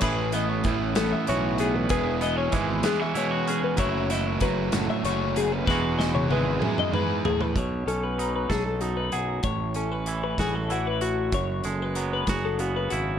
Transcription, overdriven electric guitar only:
\new Staff \with { instrumentName = "Overdriven electric guitar" } { \time 6/8 \key e \major \tempo 4. = 64 <a, e a cis' e'>8 <a cis' e'>8 <e a cis' e'>8 <a, e a cis' e'>8 <e a cis' e'>4 | <e gis b e'>8 <gis b e'>8 <e gis b e'>8 <e gis b e'>8 <e gis b e'>4 | <fis a cis' fis'>8 <a cis' fis'>8 <fis a cis' fis'>8 <fis a cis' fis'>8 <fis a cis' fis'>4 | <e b e' gis'>8 <b e' gis'>8 <e b e' gis'>8 <e b e' gis'>8 <e b e' gis'>4 |
r2. | r2. | r2. | }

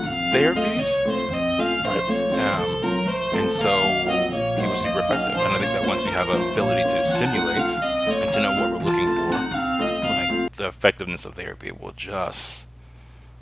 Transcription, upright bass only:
\new Staff \with { instrumentName = "Upright bass" } { \clef bass \time 7/8 \tempo 4 = 120 f,4. c,4 f,8 r8 | f,4. c,4 f,8 r8 | ees,4. bes,,4 f,8 r8 | bes,,4. f,4 bes,,8 r8 |
f,,4. c,4 f,,8 r8 | f,,4. c,4 f,,8 r8 | }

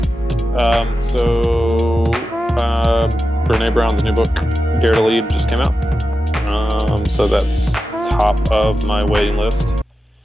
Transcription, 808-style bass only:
\new Staff \with { instrumentName = "808-style bass" } { \clef bass \time 4/4 \key ees \dorian \tempo 4 = 171 aes,,4. bes,,8 f,,4 aes,,8 aes,,8 | ees,4. ees,8 r4 des,4~ | des,4. ees,8 bes,,4 des,8 des,8 | ees,4. ees,8 r4 des,4~ |
des,4. ees,8 bes,,4. ees,8 | bes,,4. bes,,8 r4 aes,,4~ | aes,,4. bes,,8 f,,4 aes,,8 aes,,8 | }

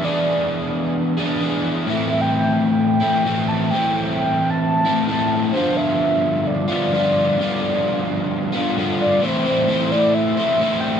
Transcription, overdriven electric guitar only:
\new Staff \with { instrumentName = "Overdriven electric guitar" } { \time 4/4 \key a \minor \tempo 4 = 131 <e b d' gis'>2~ <e b d' gis'>8 <e b d' gis'>8 <e b d' gis'>4 | <a, e a c' e'>2~ <a, e a c' e'>8 <a, e a c' e'>8 <a, e a c' e'>4 | <a, e a c' e'>2~ <a, e a c' e'>8 <a, e a c' e'>8 <a, e a c' e'>4 | <g, d f b f'>2~ <g, d f b f'>8 <g, d f b f'>8 <g, d f b f'>4 |
<g, d f b f'>2~ <g, d f b f'>8 <g, d f b f'>8 <g, d f b f'>4 | <a, e a c' e' c''>8 <a c' e' c''>8 <a, e a c' e' c''>8 <a c' e' c''>4 <a c' e' c''>8 <a c' e' c''>4 | }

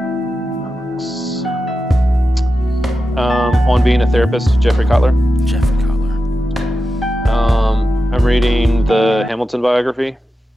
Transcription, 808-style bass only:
\new Staff \with { instrumentName = "808-style bass" } { \clef bass \time 4/4 \key b \minor \tempo 4 = 129 r1 | b,,2.~ b,,8 b,,8 | b,,4 b,8 b,,4 b,,4. | e,,2.~ e,,8 e,,8 |
fis,,4. fis,,4 fis,,8 r4 | }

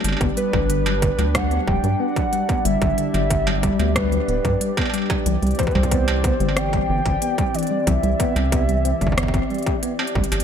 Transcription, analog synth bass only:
\new Staff \with { instrumentName = "Analog synth bass" } { \clef bass \time 4/4 \key g \major \tempo 4 = 92 g,,16 g,,16 r16 g,,4 d,8. d,,16 g,16 r4 | g,,16 g,,16 r16 g,,4 d,8. d,,16 g,16 r4 | c,16 c,16 r16 c,4 g,,8. g,,16 g,,16 r4 | c,16 c,16 r16 c,4 g,,8. r4 g,,16 g,,16 | }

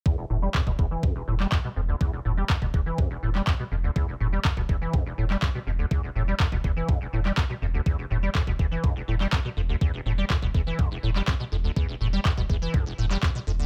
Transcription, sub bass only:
\new Staff \with { instrumentName = "Sub bass" } { \clef bass \time 4/4 \key e \phrygian \tempo 4 = 123 r8 e,,16 r8 e,,16 e,,16 r8. e,,16 r8. e,,16 r16 | r8 e,,16 r8 e,,16 e,,16 r8. e,,16 r8. e,,16 r16 | r8 e,,16 r8 e,,16 e,,16 r8. e,,16 r8. e,,16 r16 | r8 e,,16 r8 e,,16 e,,16 r8. e,,16 r8. e,,16 r16 |
r8 e,,16 r8 e,,16 e,,16 r8. e,,16 r8. e,,16 r16 | r8 e,,16 r8 e,,16 e,,16 r8. e,,16 r8. e,,16 r16 | r8 e,,16 r8 e,,16 e,,16 r8. e,,16 r8. e,,16 r16 | }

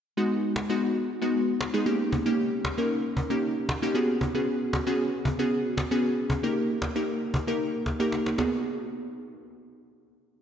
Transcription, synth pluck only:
\new Staff \with { instrumentName = "Synth pluck" } { \time 4/4 \key dis \minor \tempo 4 = 115 r16 <gis b dis' fis'>8. r16 <gis b dis' fis'>8. r16 <gis b dis' fis'>8. r16 <gis b dis' gis'>16 <ais cis' dis' g'>8 | r16 <ais cis' dis' g'>8. r16 <ais cis' dis' ais'>8. r16 <ais cis' dis' g'>8. r16 <ais cis' dis' g'>16 <b cis' fis' gis'>8 | r16 <b cis' fis' gis'>8. r16 <b cis' fis' gis'>8. r16 <b cis' fis' gis'>8. r16 <b cis' fis' gis'>8. | r16 <ais dis' g' ais'>8. r16 <ais dis' g' ais'>8. r16 <ais dis' g' ais'>8. r16 <ais dis' g' ais'>8. |
<b dis' fis' gis'>8 r2. r8 | }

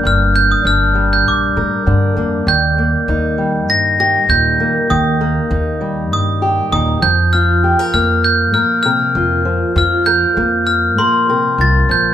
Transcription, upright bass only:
\new Staff \with { instrumentName = "Upright bass" } { \clef bass \time 4/4 \key f \mixolydian \tempo 4 = 99 g,,4 g,,4 bes,,8 a,8 g,8 f,8 | ees,4 ees,4 g,4 ees,4 | ees,4 ees,4 g,4 ees,8 f,8~ | f,4 f,4 bes,4 f,4 |
f,4 f,4 bes,4 c,8 bes,,8 | }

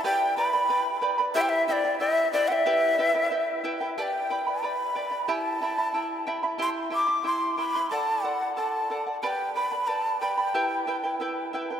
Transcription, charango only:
\new Staff \with { instrumentName = "Charango" } { \time 2/4 \key g \major \tempo 4 = 91 <g' b' d'' g'' b''>8 <b' d'' g'' b''>16 <b' d'' b''>16 <b' d'' g'' b''>8 <b' d'' g'' b''>16 <b' d'' b''>16 | <e' g' c'' e'' g''>8 <e' c'' e'' g''>16 <e' c'' g''>16 <e' c'' e'' g''>8 <e' c'' e'' g''>16 <e' c'' g''>16 | <e' g' b' e'' g''>8 <e' b' e'' g''>16 <e' b' g''>16 <e' b' e'' g''>8 <e' b' e'' g''>16 <e' b' g''>16 | <g' b' d'' g'' b''>8 <b' d'' g'' b''>16 <b' d'' b''>16 <b' d'' g'' b''>8 <b' d'' g'' b''>16 <b' d'' b''>16 |
<e' g' e'' g'' b''>8 <e' e'' g'' b''>16 <e' e'' b''>16 <e' e'' g'' b''>8 <e' e'' g'' b''>16 <e' e'' b''>16 | <e' g' e'' g'' c'''>8 <e' e'' g'' c'''>16 <e' e'' c'''>16 <e' e'' g'' c'''>8 <e' e'' g'' c'''>16 <e' e'' c'''>16 | <a' d'' fis''>8 <a' d'' fis''>16 <d'' fis''>16 <a' d'' fis''>8 <a' d'' fis''>16 <d'' fis''>16 | <g' b' d'' g'' b''>8 <b' d'' g'' b''>16 <b' d'' b''>16 <b' d'' g'' b''>8 <b' d'' g'' b''>16 <b' d'' b''>16 |
<e' g' b' e'' g''>8 <e' b' e'' g''>16 <e' b' g''>16 <e' b' e'' g''>8 <e' b' e'' g''>16 <e' b' g''>16 | }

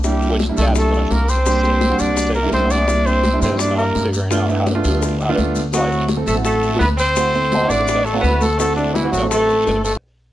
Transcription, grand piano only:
\new Staff \with { instrumentName = "Grand piano" } { \time 4/4 \key c \lydian \tempo 4 = 168 <g bes d' e'>4 r16 <g bes d' e'>16 r16 <bes, g d' e'>4. r8. | <g bes d' g'>16 r16 <g bes d' g'>8 r16 <g bes d' fis'>4 r8 <g bes d' e'>8. r8 | <g bes d' e'>4 r16 <g bes d' e'>16 r16 <g bes d' e'>4. r8. | <a b d' f'>16 r16 <a b d' e'>8 r16 <a b d' f'>4 r8 <a b d' f'>8. r8 |
<a c' e' fis'>4 r16 <a c' e' a'>16 r16 <a c' e' fis'>4. r8. | <a c' e' fis'>16 r16 <a c' e' a'>8 r16 <a c' e' fis'>4 r8 <a c' e' fis'>8. r8 | <a c' e' fis'>4 r16 <a c' e' fis'>16 r16 <a c' e' a'>4. r8. | }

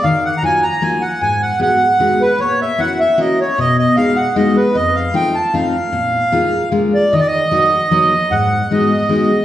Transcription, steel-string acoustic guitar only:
\new Staff \with { instrumentName = "Steel-string acoustic guitar" } { \time 3/4 \key aes \dorian \tempo 4 = 152 ees4 <ges bes ees' f'>8 r8 <ges bes ees' f'>8 r8 | aes,4 <aes ces' ees' ges'>8 r8 <aes ces' ees' ges'>8 r8 | bes,4 <bes des' fes' ges'>8 r8 <bes des' fes' ges'>8 r8 | b,4 <gis b dis' fis'>8 r8 <gis b dis' fis'>8 r8 |
f,4 <a c' ees' f'>8 r8 <a c' ees' f'>8 r8 | bes,4 <aes bes ees' f'>8 r8 <aes bes d' f'>8 r8 | ees4 <ges bes ees' ges'>8 r8 <ges bes ees' ges'>8 r8 | aes,4 <aes ces' ees' ges'>8 r8 <aes ces' ees' ges'>8 r8 | }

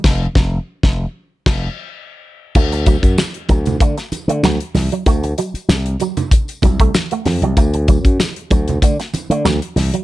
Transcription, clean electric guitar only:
\new Staff \with { instrumentName = "Clean electric guitar" } { \clef bass \time 4/4 \key d \mixolydian \tempo 4 = 96 r1 | a16 r16 fis16 r8. fis16 r16 a16 r8 a16 fis16 r8 fis16 | a16 r16 fis16 r8. fis16 r8. fis16 a16 r16 a16 r16 fis16 | a16 r16 fis16 r8. fis16 r16 a16 r8 a16 fis16 r8 fis16 | }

